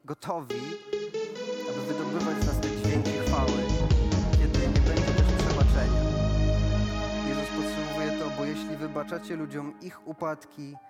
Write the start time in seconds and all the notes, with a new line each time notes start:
0.50 G#3 D#4 G#4, riser
0.66 D#5
0.93 G#4
1.14 A4
1.27 G#5
1.35 B4
2.20 G#3 D#4 G#4, snare, closed hi-hat, riser
2.31 closed hi-hat
2.42 G#1 G#3, open hi-hat
2.52 G#1, closed hi-hat
2.63 G#4, snare, closed hi-hat
2.73 closed hi-hat
2.84 G#2 G#3 A4, open hi-hat
2.95 G#2 B3, closed hi-hat
3.05 G#3 B4, snare, closed hi-hat
3.16 closed hi-hat
3.27 C#2 G#3, open hi-hat
3.37 C#2, closed hi-hat
3.48 G#3, snare, closed hi-hat
3.59 closed hi-hat
3.69 G#1 A3, open hi-hat
3.80 G#1 F#3, closed hi-hat
3.91 F#3 F#4 A#4, kick, snare, closed hi-hat
4.01 closed hi-hat
4.12 F#2 F#3 C#5, snare, open hi-hat
4.22 F#1, closed hi-hat
4.33 A#4, kick, snare, closed hi-hat
4.44 closed hi-hat
4.54 F#1 F#3 C5, snare, open hi-hat
4.65 F#1 A#3, closed hi-hat
4.76 F#3 C#5, kick, snare, closed hi-hat
4.86 snare, closed hi-hat
4.97 G#1 F#3, snare, open hi-hat
5.08 G#1, snare
5.18 F#3, kick, snare, closed hi-hat
5.29 snare, closed hi-hat
5.39 F#1 G#3, snare, open hi-hat
5.50 F#1 F3, snare, closed hi-hat
5.61 G#1 G#3 D#4 G#4 D#5, kick, crash, impact
5.67 D#5
5.74 G#5